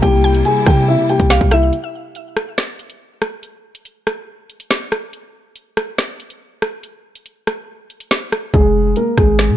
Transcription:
Already playing: string section A#3
0.01 808-style bass C2, tine electric piano C3 G3 A#3 E4, string section C3 G3 E4, grand piano G4 G5, kick, closed hi-hat
0.06 tine electric piano G4
0.24 synth pluck G5
0.35 closed hi-hat
0.45 grand piano G#4 G#5, closed hi-hat
0.66 808-style bass C3, grand piano G4 G5, kick, cross-stick, closed hi-hat
0.88 grand piano E4 E5
1.09 grand piano G4 G5, closed hi-hat
1.20 808-style bass C2, kick, closed hi-hat
1.30 synth pluck F5, finger snap, snare
1.41 808-style bass C2, kick
1.51 grand piano E4 E5, synth pluck E5, cross-stick, closed hi-hat
1.73 closed hi-hat
2.15 closed hi-hat
2.37 cross-stick, closed hi-hat
2.58 finger snap, snare, closed hi-hat
2.79 closed hi-hat
2.90 closed hi-hat
3.22 cross-stick, closed hi-hat
3.43 closed hi-hat
3.75 closed hi-hat
3.85 closed hi-hat
4.07 cross-stick, closed hi-hat
4.50 closed hi-hat
4.60 closed hi-hat
4.71 finger snap, snare
4.92 cross-stick, closed hi-hat
5.13 closed hi-hat
5.56 closed hi-hat
5.77 cross-stick, closed hi-hat
5.98 finger snap, snare, closed hi-hat
6.20 closed hi-hat
6.30 closed hi-hat
6.62 cross-stick, closed hi-hat
6.83 closed hi-hat
7.15 closed hi-hat
7.26 closed hi-hat
7.47 cross-stick, closed hi-hat
7.90 closed hi-hat
8.00 closed hi-hat
8.11 finger snap, snare
8.32 cross-stick, closed hi-hat
8.54 808-style bass F1, grand piano G#3 G#4, kick, closed hi-hat
8.96 grand piano A#3 A#4, closed hi-hat
9.18 808-style bass G#1, grand piano G#3 G#4, kick, cross-stick, closed hi-hat
9.39 finger snap, snare, closed hi-hat
9.49 808-style bass C3

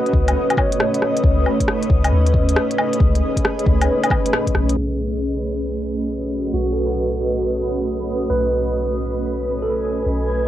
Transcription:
Already playing: ambient pad A3 C#4 F#4 B4 D#5, tine electric piano B4 D#5
0.06 closed hi-hat
0.13 808-style bass C#2, kick
0.28 closed hi-hat, low woodblock
0.50 closed hi-hat, low woodblock
0.57 tine electric piano C#5, kick, low woodblock
0.72 closed hi-hat
0.80 cross-stick
0.94 closed hi-hat
1.02 cross-stick
1.17 closed hi-hat
1.24 808-style bass C#2, kick
1.46 low woodblock
1.60 kick, closed hi-hat
1.68 cross-stick
1.82 closed hi-hat
1.90 808-style bass C#2, kick
2.04 ambient pad G#4, closed hi-hat, low woodblock
2.12 808-style bass D#2
2.26 closed hi-hat
2.34 kick
2.49 closed hi-hat
2.56 cross-stick
2.71 closed hi-hat
2.78 low woodblock
2.93 closed hi-hat
3.00 808-style bass C#2, kick
3.15 closed hi-hat
3.37 kick, closed hi-hat
3.45 cross-stick
3.59 closed hi-hat
3.66 808-style bass C#2, kick
3.81 closed hi-hat, low woodblock
4.04 closed hi-hat, low woodblock
4.10 kick, low woodblock
4.26 closed hi-hat
4.33 cross-stick
4.47 kick, closed hi-hat
4.55 808-style bass B1, cross-stick
4.69 closed hi-hat
4.77 808-style bass B1, tine electric piano G#4
4.91 ambient pad F#4
6.53 808-style bass B1, tine electric piano F#4
6.73 tine electric piano A4
6.86 tine electric piano B4
8.30 808-style bass B1, tine electric piano B4
8.64 ambient pad G#5
9.62 tine electric piano A4
10.06 808-style bass B1

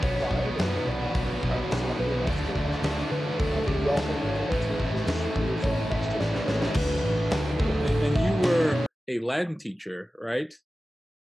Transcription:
0.01 fingered electric bass B1, overdriven electric guitar B2 F#3 B3 D4 F#4, soft synth lead C#5, kick, open hi-hat
0.15 overdriven electric guitar B3 D4 F#4, snare
0.29 fingered electric bass B1, overdriven electric guitar B2 F#3 B3 D4 F#4, kick
0.44 muted overdriven electric guitar stroke
0.57 fingered electric bass F#2, overdriven electric guitar B2 F#3 B3 D4 F#4, soft synth lead B4, snare, open hi-hat
0.71 overdriven electric guitar F#3 B3 D4 F#4
0.85 fingered electric bass B1, soft synth lead D5, muted overdriven electric guitar stroke
0.99 overdriven electric guitar F#3 B3 D4 F#4
1.15 fingered electric bass B1, kick, open hi-hat
1.41 fingered electric bass B1, overdriven electric guitar B2 F#3 B3 D4 F#4, kick
1.56 overdriven electric guitar F#3 B3 D4
1.70 fingered electric bass B1, overdriven electric guitar B2 F#3 B3 D4 F#4, snare, open hi-hat
1.84 overdriven electric guitar F#3 B3 D4 F#4
1.97 fingered electric bass B1, overdriven electric guitar B2 F#3 B3 D4 F#4, soft synth lead B4
2.13 overdriven electric guitar F#3 B3 D4 F#4
2.26 fingered electric bass D2, overdriven electric guitar D3 F#3 A3 D4 F#4, soft synth lead D5, kick, open hi-hat
2.40 overdriven electric guitar A3 D4 F#4, snare
2.54 fingered electric bass D2, overdriven electric guitar D3 F#3 A3 D4 F#4, kick
2.69 muted overdriven electric guitar stroke, snare
2.81 fingered electric bass D2, overdriven electric guitar D3 F#3 A3 D4 F#4, snare, open hi-hat
2.96 overdriven electric guitar F#3 A3 D4 F#4
3.10 fingered electric bass D3, soft synth lead B4, muted overdriven electric guitar stroke
3.24 overdriven electric guitar F#3 A3 D4 F#4
3.39 fingered electric bass D2, soft synth lead A4, kick, open hi-hat
3.66 fingered electric bass D2, overdriven electric guitar D3 F#3 A3 D4 F#4, soft synth lead G4, kick
3.81 overdriven electric guitar F#3 A3 D4
3.94 fingered electric bass D2, overdriven electric guitar D3 F#3 A3 D4 F#4, soft synth lead D5, snare, open hi-hat
4.09 overdriven electric guitar F#3 A3 D4 F#4
4.21 fingered electric bass G#1, overdriven electric guitar D3 F#3 A3 D4 F#4, soft synth lead C#5
4.36 overdriven electric guitar F#3 A3 D4 F#4
4.50 fingered electric bass A1, overdriven electric guitar A2 E3 A3 C#4 E4, soft synth lead B4, kick, open hi-hat
4.63 overdriven electric guitar A3 C#4 E4
4.78 fingered electric bass A1, overdriven electric guitar E3 A3 C#4 E4, kick
4.92 muted overdriven electric guitar stroke, snare
5.06 fingered electric bass E2, overdriven electric guitar A2 E3 A3 C#4 E4, soft synth lead A4, snare, open hi-hat
5.20 overdriven electric guitar A3 C#4 E4
5.34 fingered electric bass A1, muted overdriven electric guitar stroke, kick
5.48 overdriven electric guitar A3 C#4 E4
5.63 fingered electric bass A1, soft synth lead C#5, kick, open hi-hat
5.89 fingered electric bass A1, overdriven electric guitar E3 A3 C#4 E4, soft synth lead E5, kick
6.04 overdriven electric guitar A3 C#4 E4
6.18 fingered electric bass A1, overdriven electric guitar A2 E3 A3 C#4 E4, soft synth lead D5, snare
6.31 overdriven electric guitar A3 C#4 E4, snare
6.46 fingered electric bass A1, overdriven electric guitar E3 A3 C#4 E4, soft synth lead C#5, snare
6.60 overdriven electric guitar A3 C#4 E4, snare
6.73 fingered electric bass D2, overdriven electric guitar D3 F#3 A3 D4 F#4, soft synth lead B4, kick, crash
7.01 fingered electric bass A1, overdriven electric guitar A3 D4 F#4
7.06 overdriven electric guitar F#3
7.30 fingered electric bass D2, overdriven electric guitar D3 F#3 A3 D4 F#4, snare, open hi-hat
7.59 fingered electric bass D2, overdriven electric guitar F#3 A3 D4 F#4, soft synth lead A4, kick
7.86 fingered electric bass A2, overdriven electric guitar D3 A3 D4 F#4, kick, open hi-hat
8.15 overdriven electric guitar A3 D4 F#4, soft synth lead E5, kick
8.42 fingered electric bass B2, overdriven electric guitar D3 F#3 A3 D4 F#4, soft synth lead D5, snare, open hi-hat
8.71 fingered electric bass B2, overdriven electric guitar F#3 A3 D4 F#4, soft synth lead C#5

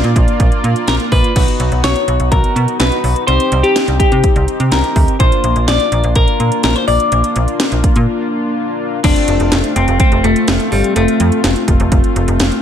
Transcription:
Already playing: analog polysynth A#3 F4 D5, clean electric guitar D4
0.04 fm bass A#2, closed hi-hat
0.16 fm bass A#1, kick, closed hi-hat
0.28 closed hi-hat
0.40 fm bass A#1, kick, closed hi-hat
0.52 closed hi-hat
0.64 fm bass A#2, closed hi-hat
0.76 closed hi-hat
0.88 fm bass A#1, clean electric guitar A#4, snare, closed hi-hat
1.00 closed hi-hat
1.12 fm bass A#1, clean electric guitar B4, kick, open hi-hat
1.24 closed hi-hat
1.36 fm bass B1, analog polysynth B3 D#4 F#4, kick, closed hi-hat, crash
1.48 closed hi-hat
1.60 fm bass B1, closed hi-hat
1.72 fm bass B1, closed hi-hat
1.84 fm bass B1, clean electric guitar C#5, snare, closed hi-hat
1.96 closed hi-hat
2.08 fm bass B1, closed hi-hat
2.20 fm bass B1, closed hi-hat
2.32 fm bass B1, clean electric guitar A#4, kick, closed hi-hat
2.44 closed hi-hat
2.56 fm bass B2, closed hi-hat
2.68 closed hi-hat
2.80 fm bass B1, clean electric guitar B4, snare, closed hi-hat
2.92 closed hi-hat
3.04 fm bass B1, open hi-hat
3.16 closed hi-hat
3.27 fm bass C2, analog polysynth C4 D#4 G4, clean electric guitar C5, closed hi-hat
3.40 closed hi-hat
3.52 fm bass C2, closed hi-hat
3.63 clean electric guitar G4, closed hi-hat
3.76 snare, closed hi-hat
3.88 fm bass C2, closed hi-hat
4.00 clean electric guitar G4, kick, closed hi-hat
4.12 fm bass C3, closed hi-hat
4.24 kick, closed hi-hat
4.36 fm bass C2, closed hi-hat
4.48 closed hi-hat
4.60 fm bass C3, closed hi-hat
4.72 fm bass C2, clean electric guitar A#4, snare, closed hi-hat
4.84 closed hi-hat
4.96 fm bass D2, kick, open hi-hat
5.08 closed hi-hat
5.20 fm bass A#1, analog polysynth A#3 D4 F4, clean electric guitar C5, kick, closed hi-hat
5.32 closed hi-hat
5.44 fm bass A#1, closed hi-hat
5.56 fm bass A#1, closed hi-hat
5.68 fm bass A#1, clean electric guitar D5, snare, closed hi-hat
5.80 closed hi-hat
5.92 fm bass A#1, closed hi-hat
6.04 fm bass A#1, closed hi-hat
6.15 fm bass A#1, clean electric guitar A#4, kick, closed hi-hat
6.28 closed hi-hat
6.40 fm bass A#2, closed hi-hat
6.52 closed hi-hat
6.63 fm bass A#1, clean electric guitar A#4, snare, closed hi-hat
6.76 clean electric guitar C5, closed hi-hat
6.88 fm bass A#1, clean electric guitar D5, open hi-hat
7.00 closed hi-hat
7.12 fm bass A#1, closed hi-hat
7.24 closed hi-hat
7.36 fm bass A#1, closed hi-hat
7.48 closed hi-hat
7.60 snare, closed hi-hat
7.72 fm bass A#1, closed hi-hat
7.84 kick, closed hi-hat
7.96 fm bass A#2, closed hi-hat
9.04 fm bass F1, analog polysynth A3 C4 F4, clean electric guitar D4, kick, closed hi-hat, crash
9.16 closed hi-hat
9.28 fm bass F1, closed hi-hat
9.40 fm bass F1, closed hi-hat
9.52 fm bass F1, snare, closed hi-hat
9.64 closed hi-hat
9.76 fm bass F1, clean electric guitar C4, closed hi-hat
9.88 fm bass F1, closed hi-hat
10.00 clean electric guitar C4, kick, closed hi-hat
10.12 fm bass F1, closed hi-hat
10.24 fm bass F1, clean electric guitar A3, closed hi-hat
10.36 closed hi-hat
10.48 fm bass F1, snare, closed hi-hat
10.60 closed hi-hat
10.72 fm bass G1, clean electric guitar G3, open hi-hat
10.84 closed hi-hat
10.96 fm bass F1, clean electric guitar A3, closed hi-hat
11.08 closed hi-hat
11.20 fm bass F2, closed hi-hat
11.32 closed hi-hat
11.44 fm bass F1, snare, closed hi-hat
11.56 closed hi-hat
11.68 fm bass F1, kick, closed hi-hat
11.80 fm bass F1, closed hi-hat
11.92 fm bass F1, kick, closed hi-hat
12.04 closed hi-hat
12.16 fm bass F1, closed hi-hat
12.28 fm bass F1, closed hi-hat
12.40 fm bass F1, snare, closed hi-hat
12.52 closed hi-hat

